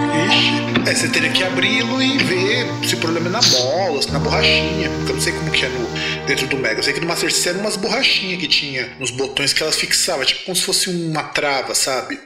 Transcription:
0, 0, Header, 1, 5, 480
1, 0, Start_track
1, 0, Key_signature, -3, "major"
1, 0, Tempo, 966184
1, 376, Time_signature, 6, 3, 24, 8
1, 376, Tempo, 1034483
1, 856, Tempo, 1109057
1, 1336, Tempo, 1171875
1, 1816, Tempo, 1132075
1, 4430, End_track
2, 0, Start_track
2, 0, Title_t, "Harp"
2, 0, Program_c, 0, 46
2, 0, Note_on_c, 0, 46, 43
2, 0, Note_on_c, 0, 58, 35
2, 0, Note_on_c, 0, 68, 32
2, 0, Note_on_c, 0, 70, 36
2, 61, Note_off_c, 0, 68, 0
2, 131, Note_on_c, 0, 62, 36
2, 369, Note_off_c, 0, 46, 0
2, 375, Note_on_c, 0, 46, 40
2, 606, Note_off_c, 0, 58, 0
2, 612, Note_on_c, 0, 58, 32
2, 854, Note_off_c, 0, 70, 0
2, 859, Note_on_c, 0, 70, 33
2, 1093, Note_on_c, 0, 68, 27
2, 1331, Note_off_c, 0, 70, 0
2, 1337, Note_on_c, 0, 70, 29
2, 1504, Note_off_c, 0, 68, 0
2, 1572, Note_off_c, 0, 62, 0
2, 1577, Note_on_c, 0, 62, 26
2, 1815, Note_on_c, 0, 51, 27
2, 1835, Note_off_c, 0, 46, 0
2, 1835, Note_off_c, 0, 62, 0
2, 1840, Note_off_c, 0, 58, 0
2, 1845, Note_on_c, 0, 58, 26
2, 1876, Note_on_c, 0, 63, 27
2, 1899, Note_off_c, 0, 70, 0
2, 1904, Note_on_c, 0, 70, 28
2, 1935, Note_on_c, 0, 75, 25
2, 3823, Note_off_c, 0, 51, 0
2, 3853, Note_off_c, 0, 58, 0
2, 3883, Note_off_c, 0, 63, 0
2, 3912, Note_off_c, 0, 70, 0
2, 3931, Note_off_c, 0, 75, 0
2, 4430, End_track
3, 0, Start_track
3, 0, Title_t, "Viola section"
3, 0, Program_c, 1, 48
3, 0, Note_on_c, 1, 62, 71
3, 378, Note_off_c, 1, 62, 0
3, 380, Note_on_c, 1, 60, 56
3, 1080, Note_off_c, 1, 60, 0
3, 1094, Note_on_c, 1, 62, 44
3, 1337, Note_off_c, 1, 62, 0
3, 1820, Note_on_c, 1, 67, 42
3, 3577, Note_off_c, 1, 67, 0
3, 4430, End_track
4, 0, Start_track
4, 0, Title_t, "Grand piano"
4, 0, Program_c, 2, 0
4, 0, Control_c, 2, 64, 127
4, 0, Note_on_c, 2, 34, 48
4, 0, Note_on_c, 2, 58, 35
4, 357, Note_off_c, 2, 34, 0
4, 384, Control_c, 2, 64, 0
4, 459, Control_c, 2, 64, 127
4, 1816, Note_off_c, 2, 58, 0
4, 1819, Note_on_c, 2, 39, 29
4, 1826, Control_c, 2, 64, 0
4, 1849, Note_on_c, 2, 51, 28
4, 1878, Note_on_c, 2, 58, 31
4, 1908, Note_on_c, 2, 63, 29
4, 1919, Control_c, 2, 64, 127
4, 1939, Note_on_c, 2, 70, 29
4, 1966, Note_on_c, 2, 75, 31
4, 3826, Note_off_c, 2, 39, 0
4, 3857, Note_off_c, 2, 51, 0
4, 3885, Note_off_c, 2, 58, 0
4, 3916, Note_off_c, 2, 63, 0
4, 3933, Note_off_c, 2, 70, 0
4, 3946, Note_off_c, 2, 75, 0
4, 4430, End_track
5, 0, Start_track
5, 0, Title_t, "Cello section"
5, 0, Program_c, 3, 48
5, 0, Note_on_c, 3, 46, 53
5, 1698, Note_off_c, 3, 46, 0
5, 1818, Note_on_c, 3, 51, 38
5, 3575, Note_off_c, 3, 51, 0
5, 4430, End_track
0, 0, End_of_file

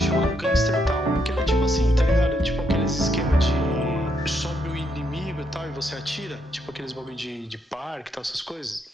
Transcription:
0, 0, Header, 1, 4, 480
1, 0, Start_track
1, 0, Tempo, 307377
1, 1338, Time_signature, 4, 2, 24, 8
1, 13728, End_track
2, 0, Start_track
2, 0, Title_t, "Upright piano"
2, 0, Program_c, 0, 0
2, 0, Note_on_c, 0, 49, 70
2, 0, Note_on_c, 0, 55, 62
2, 0, Note_on_c, 0, 57, 59
2, 0, Note_on_c, 0, 64, 74
2, 188, Note_on_c, 0, 76, 86
2, 227, Note_on_c, 0, 67, 69
2, 329, Note_off_c, 0, 49, 0
2, 332, Note_off_c, 0, 55, 0
2, 339, Note_off_c, 0, 57, 0
2, 342, Note_off_c, 0, 64, 0
2, 365, Note_on_c, 0, 74, 81
2, 377, Note_off_c, 0, 76, 0
2, 379, Note_off_c, 0, 67, 0
2, 409, Note_on_c, 0, 67, 68
2, 443, Note_off_c, 0, 74, 0
2, 487, Note_off_c, 0, 67, 0
2, 691, Note_on_c, 0, 73, 94
2, 729, Note_on_c, 0, 64, 72
2, 1148, Note_on_c, 0, 76, 92
2, 1154, Note_off_c, 0, 64, 0
2, 1181, Note_off_c, 0, 73, 0
2, 1184, Note_on_c, 0, 67, 67
2, 1318, Note_off_c, 0, 76, 0
2, 1337, Note_off_c, 0, 67, 0
2, 1353, Note_on_c, 0, 74, 85
2, 1392, Note_on_c, 0, 66, 62
2, 1639, Note_on_c, 0, 48, 61
2, 1647, Note_on_c, 0, 54, 61
2, 1660, Note_on_c, 0, 57, 56
2, 1661, Note_on_c, 0, 62, 72
2, 1798, Note_off_c, 0, 48, 0
2, 1802, Note_off_c, 0, 54, 0
2, 1808, Note_off_c, 0, 57, 0
2, 1809, Note_off_c, 0, 62, 0
2, 2075, Note_off_c, 0, 74, 0
2, 2096, Note_off_c, 0, 66, 0
2, 2144, Note_on_c, 0, 72, 88
2, 2180, Note_on_c, 0, 64, 64
2, 2218, Note_off_c, 0, 72, 0
2, 2246, Note_off_c, 0, 64, 0
2, 2315, Note_on_c, 0, 69, 85
2, 2364, Note_on_c, 0, 60, 64
2, 3062, Note_off_c, 0, 60, 0
2, 3090, Note_on_c, 0, 72, 78
2, 3113, Note_off_c, 0, 69, 0
2, 3124, Note_on_c, 0, 64, 62
2, 3248, Note_off_c, 0, 72, 0
2, 3258, Note_on_c, 0, 73, 78
2, 3266, Note_off_c, 0, 64, 0
2, 3300, Note_on_c, 0, 64, 60
2, 4194, Note_off_c, 0, 64, 0
2, 4194, Note_on_c, 0, 49, 61
2, 4196, Note_on_c, 0, 55, 56
2, 4216, Note_on_c, 0, 57, 60
2, 4217, Note_on_c, 0, 64, 65
2, 4479, Note_off_c, 0, 49, 0
2, 4480, Note_off_c, 0, 55, 0
2, 4490, Note_off_c, 0, 57, 0
2, 4490, Note_off_c, 0, 64, 0
2, 4633, Note_off_c, 0, 73, 0
2, 4666, Note_on_c, 0, 49, 62
2, 4669, Note_on_c, 0, 55, 53
2, 4689, Note_on_c, 0, 57, 57
2, 4698, Note_on_c, 0, 64, 69
2, 4951, Note_on_c, 0, 38, 68
2, 4954, Note_off_c, 0, 49, 0
2, 4956, Note_off_c, 0, 55, 0
2, 4966, Note_off_c, 0, 57, 0
2, 4970, Note_off_c, 0, 64, 0
2, 5082, Note_on_c, 0, 48, 59
2, 5200, Note_on_c, 0, 74, 71
2, 5213, Note_on_c, 0, 54, 64
2, 5339, Note_on_c, 0, 64, 73
2, 5636, Note_on_c, 0, 69, 41
2, 5756, Note_on_c, 0, 72, 37
2, 5883, Note_on_c, 0, 76, 41
2, 6027, Note_on_c, 0, 81, 36
2, 6178, Note_on_c, 0, 84, 35
2, 6346, Note_on_c, 0, 88, 33
2, 6532, Note_on_c, 0, 93, 34
2, 11065, Note_off_c, 0, 38, 0
2, 11196, Note_off_c, 0, 48, 0
2, 11252, Note_off_c, 0, 74, 0
2, 11286, Note_off_c, 0, 69, 0
2, 11327, Note_off_c, 0, 54, 0
2, 11346, Note_off_c, 0, 72, 0
2, 11410, Note_off_c, 0, 76, 0
2, 11440, Note_off_c, 0, 64, 0
2, 11481, Note_off_c, 0, 81, 0
2, 11557, Note_off_c, 0, 84, 0
2, 11641, Note_off_c, 0, 88, 0
2, 11734, Note_off_c, 0, 93, 0
2, 13728, End_track
3, 0, Start_track
3, 0, Title_t, "Upright bass"
3, 0, Program_c, 1, 32
3, 0, Note_on_c, 1, 40, 92
3, 355, Note_off_c, 1, 40, 0
3, 368, Note_on_c, 1, 43, 80
3, 833, Note_off_c, 1, 43, 0
3, 842, Note_on_c, 1, 45, 84
3, 1309, Note_off_c, 1, 45, 0
3, 1319, Note_on_c, 1, 38, 71
3, 1793, Note_off_c, 1, 38, 0
3, 1803, Note_on_c, 1, 36, 88
3, 2275, Note_off_c, 1, 36, 0
3, 2288, Note_on_c, 1, 35, 90
3, 2757, Note_off_c, 1, 35, 0
3, 2774, Note_on_c, 1, 34, 84
3, 3240, Note_off_c, 1, 34, 0
3, 3253, Note_on_c, 1, 33, 79
3, 3537, Note_off_c, 1, 33, 0
3, 3745, Note_on_c, 1, 28, 92
3, 4206, Note_off_c, 1, 28, 0
3, 4218, Note_on_c, 1, 31, 88
3, 4669, Note_off_c, 1, 31, 0
3, 4679, Note_on_c, 1, 33, 79
3, 5151, Note_off_c, 1, 33, 0
3, 5159, Note_on_c, 1, 38, 83
3, 11211, Note_off_c, 1, 38, 0
3, 13728, End_track
4, 0, Start_track
4, 0, Title_t, "Muted upright bass strokes"
4, 3571, Note_on_c, 9, 29, 38
4, 3727, Note_off_c, 9, 29, 0
4, 13728, End_track
0, 0, End_of_file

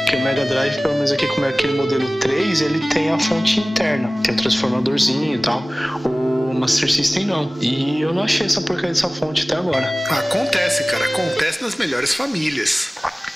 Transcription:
0, 0, Header, 1, 3, 480
1, 0, Start_track
1, 0, Key_signature, 0, "minor"
1, 0, Tempo, 815217
1, 2844, Time_signature, 12, 3, 24, 8
1, 6714, End_track
2, 0, Start_track
2, 0, Title_t, "Electric slide guitar"
2, 0, Program_c, 0, 29
2, 0, Note_on_c, 0, 76, 80
2, 205, Note_off_c, 0, 76, 0
2, 215, Note_on_c, 0, 75, 69
2, 441, Note_off_c, 0, 75, 0
2, 460, Note_on_c, 0, 74, 76
2, 684, Note_off_c, 0, 74, 0
2, 701, Note_on_c, 0, 72, 68
2, 925, Note_off_c, 0, 72, 0
2, 938, Note_on_c, 0, 69, 69
2, 1164, Note_off_c, 0, 69, 0
2, 1177, Note_on_c, 0, 67, 73
2, 1404, Note_off_c, 0, 67, 0
2, 1412, Note_on_c, 0, 64, 70
2, 1641, Note_off_c, 0, 64, 0
2, 1660, Note_on_c, 0, 62, 72
2, 1885, Note_off_c, 0, 62, 0
2, 1897, Note_on_c, 0, 57, 87
2, 3307, Note_off_c, 0, 57, 0
2, 5734, Note_on_c, 0, 76, 83
2, 5959, Note_off_c, 0, 76, 0
2, 5980, Note_on_c, 0, 74, 78
2, 6202, Note_off_c, 0, 74, 0
2, 6216, Note_on_c, 0, 74, 91
2, 6439, Note_off_c, 0, 74, 0
2, 6454, Note_on_c, 0, 72, 72
2, 6678, Note_off_c, 0, 72, 0
2, 6693, Note_on_c, 0, 69, 81
2, 6714, Note_off_c, 0, 69, 0
2, 6714, End_track
3, 0, Start_track
3, 0, Title_t, "Tonewheel organ"
3, 0, Program_c, 1, 16
3, 0, Note_on_c, 1, 45, 63
3, 0, Note_on_c, 1, 57, 62
3, 0, Note_on_c, 1, 60, 61
3, 0, Note_on_c, 1, 64, 61
3, 0, Note_on_c, 1, 67, 59
3, 2825, Note_off_c, 1, 57, 0
3, 2826, Note_off_c, 1, 45, 0
3, 2826, Note_off_c, 1, 60, 0
3, 2827, Note_off_c, 1, 64, 0
3, 2827, Note_off_c, 1, 67, 0
3, 2850, Note_on_c, 1, 82, 62
3, 2852, Note_on_c, 1, 51, 54
3, 2853, Note_on_c, 1, 66, 57
3, 2854, Note_on_c, 1, 65, 59
3, 2856, Note_on_c, 1, 61, 63
3, 3070, Note_off_c, 1, 65, 0
3, 3077, Note_on_c, 1, 65, 68
3, 3078, Note_on_c, 1, 69, 64
3, 3079, Note_on_c, 1, 60, 64
3, 3082, Note_on_c, 1, 64, 61
3, 3085, Note_on_c, 1, 50, 59
3, 3087, Note_off_c, 1, 82, 0
3, 3088, Note_off_c, 1, 51, 0
3, 3089, Note_off_c, 1, 66, 0
3, 3090, Note_off_c, 1, 61, 0
3, 5693, Note_off_c, 1, 60, 0
3, 5693, Note_off_c, 1, 65, 0
3, 5693, Note_off_c, 1, 69, 0
3, 5695, Note_off_c, 1, 64, 0
3, 5696, Note_off_c, 1, 50, 0
3, 5714, Note_on_c, 1, 72, 66
3, 5715, Note_on_c, 1, 64, 60
3, 5716, Note_on_c, 1, 67, 65
3, 5718, Note_on_c, 1, 45, 69
3, 5719, Note_on_c, 1, 60, 62
3, 6714, Note_off_c, 1, 45, 0
3, 6714, Note_off_c, 1, 60, 0
3, 6714, Note_off_c, 1, 64, 0
3, 6714, Note_off_c, 1, 67, 0
3, 6714, Note_off_c, 1, 72, 0
3, 6714, End_track
0, 0, End_of_file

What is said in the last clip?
Que o Mega Drive, pelo menos aqui, como é aquele modelo 3, ele tem a fonte interna. Tem o transformadorzinho e tal. O Master System não. E eu não achei essa porcaria dessa fonte até agora. Acontece, cara, acontece nas melhores famílias.